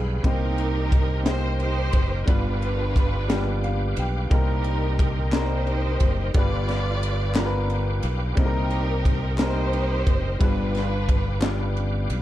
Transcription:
Already playing: B1 G2 G3 G#3 D4 F4 G#4 B4 F5 G5 B5
0.23 C2 C3 A#3 C4 D#4 G4 A#4 C5 D#5, kick, ride
0.27 C6
0.58 ride
0.92 kick, ride
1.23 A#3 C4 D#4 G4 C5 D#5, snare, ride
1.60 D#4 G4 C5, ride
1.93 F#1, kick, ride
2.26 G1 G2 G3 B3 D4 F4 B4 F5 D6, kick, ride
2.30 B4
2.62 ride
2.96 kick, ride
3.28 G3 A#3 D4 F4 G4, snare, ride
3.36 B3
3.64 F5, ride
3.96 B1 G5, ride
4.30 C2 C3 G3 A#3 C4 D#4 G4 A#4 D#5 C6, kick, ride
4.34 D#4
4.64 ride
4.99 kick, ride
5.32 G3 A#3 C4 D4 A#4 C5, snare, clap, ride
5.36 D#4 G4
5.40 D#4
5.67 ride
6.00 F#1, kick, ride
6.34 G1 G2 G3 B3 D4 F4 B4 D5 F5 D6, kick, ride
6.68 snare, ride
7.03 ride
7.35 G3 B3 D4 F4 A#4, snare, clap, ride
7.46 B4
7.70 ride
8.03 B1, ride
8.35 C2 C3 G3 A#3 C4 D#4 G4 G#4 A#4 D#5 C6, kick, ride
8.45 A#4
8.70 ride
9.05 kick, ride
9.38 G3 A#3 C4 D4 D#4 G4 A#4, snare, clap, ride
9.43 D#4 C5
9.73 ride
10.07 F#1, kick, ride
10.39 G1 G2 G3 B3 D4 F4 B4 F5 G5 D6, kick, ride
10.43 B4
10.75 snare, ride
11.09 kick, ride
11.40 G3 B3 D4 F4 D5, snare, clap, ride
11.77 ride
12.10 B1, ride

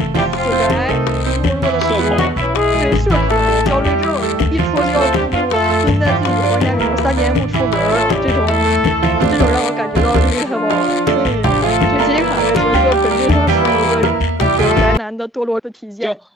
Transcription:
Already playing: F1
0.14 F3 G3 E4 F4 G4, high bongo, high conga, short guiro
0.33 F3 C4 F4, high bongo, high conga, long guiro
0.52 C4 C5, high bongo, high conga
0.70 D#3 C4 D#4, high bongo, high conga, short guiro
0.89 C2 A3 A4, high bongo, high conga, short guiro
1.07 high bongo, high conga, long guiro
1.26 C4 C5, high conga
1.44 E2, high bongo, low bongo, high conga, short guiro
1.62 E3 E4, high bongo, high conga, short guiro
1.81 E3 B3 E4, high bongo, high conga, long guiro
1.99 G#3 B3 E4 G#4 B4, high bongo, high conga
2.18 F#3 D4 F#4, high bongo, high conga, short guiro
2.36 B1 E3 C#4 E4 E5, high bongo, high conga, short guiro
2.55 G#3 E4 G#4, high bongo, high conga, long guiro
2.74 G#3 G#4, high conga
2.92 A1, high bongo, low bongo, high conga, short guiro
3.10 E3 C#4 E4, high bongo, high conga, short guiro
3.29 A3 E4 A4, high bongo, high conga, long guiro
3.48 A3 A4, high bongo, high conga
3.66 G3 E4 G4, high bongo, high conga, short guiro
3.84 E2 G3 G4, high bongo, high conga, short guiro
4.03 high bongo, high conga, long guiro
4.22 A3 A4, high conga
4.39 D2, high bongo, low bongo, high conga, short guiro
4.57 F3 F4, high bongo, high conga, short guiro
4.76 F3 D4 F4, high bongo, high conga, long guiro
4.95 A3 C4 F4 A4 C5, high bongo, high conga
5.13 G3 D4 G4, high bongo, high conga, short guiro
5.32 F2 F3 D4 F4 F5, high bongo, high conga, short guiro
5.50 A3 F4 A4, high bongo, high conga, long guiro
5.69 A3 A4, high conga
5.87 G2, high bongo, low bongo, high conga, short guiro
6.05 F3 G3 E4 F4 G4, high bongo, high conga, short guiro
6.23 F3 D4 F4, high bongo, high conga, long guiro
6.43 D4 D5, high bongo, high conga
6.60 E3 A#3 E4, high bongo, high conga, short guiro
6.79 D2 A#3 A#4, high bongo, high conga, short guiro
6.98 high bongo, high conga, long guiro
7.17 D4 D5, high conga
7.35 A1, high bongo, low bongo, high conga, short guiro
7.53 E3 E4, high bongo, high conga, short guiro
7.72 E3 C#4 E4, high bongo, high conga, long guiro
7.91 A3 C#4 F4 A4 C#5, high bongo, high conga
8.09 G3 E4 G4, high bongo, high conga, short guiro
8.28 E2 E4 E5, high bongo, high conga, short guiro
8.47 A3 E4 A4, high bongo, high conga, long guiro
8.65 A3 A4, high conga
8.84 D2, high bongo, low bongo, high conga, short guiro
9.02 F3 F4, high bongo, high conga, short guiro
9.20 D2 D3 A3 C4 D4 F4, high bongo, high conga, long guiro
9.39 D2 C4 D4 F4, high bongo, high conga, long guiro
9.95 D2 C4 D4 F4, high bongo, high conga, long guiro
10.14 D2 C4 D4 F4, high bongo, high conga, long guiro
10.34 A3 F4 A4
10.45 G3 G4
10.51 F3 D4 F4
10.70 F3 F4 F5, high bongo, high conga, long guiro
10.88 high bongo, high conga
11.07 A3 A4 D5, high bongo, high conga, short guiro
11.25 A1, high conga, short guiro
11.43 F3 G3 D4 F4 G4 F5, high bongo, high conga, low conga, long guiro
11.62 F3 A3 F4 A4 F5, high bongo, high conga
11.80 G1, high bongo, low bongo, high conga, short guiro
11.99 A#3 A#4 D5, high bongo, short guiro
12.17 E3 A#3 E4, high bongo, high conga, long guiro
12.37 A#3 A#4 D5, high bongo, high conga
12.54 F3 D4 F4, high bongo, high conga, short guiro
12.73 D2 G3 G4 G5, high conga, short guiro
12.91 G3 D4 G4, high bongo, high conga, long guiro
13.10 A#3 A#4 D5, high bongo, high conga
13.29 E2 A3 D4 A4, high bongo, low bongo, high conga, short guiro
13.47 E3 G3 A#3 E4 G4 G5, high bongo, high conga, short guiro
13.65 G3 G4 G5, high bongo, high conga, long guiro
13.85 high bongo, high conga
14.03 A#3 A#4 E5, high bongo, high conga, short guiro
14.20 E2, high conga, short guiro
14.39 G3 E4 G4 G5, high bongo, high conga, low conga, long guiro
14.58 G3 A3 F4 G4 A4 G5, high bongo, high conga, low conga
14.76 A1, high bongo, low bongo, high conga, short guiro

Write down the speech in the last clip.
死宅、懦弱的不行社恐，对社恐、焦虑症，一戳就要哭，蹲在自己房间里面三年不出门儿，这种，这种让我感觉到 relatable 了。所以，追杰西卡这个角色本质上是一个就宅男的堕落的体现就。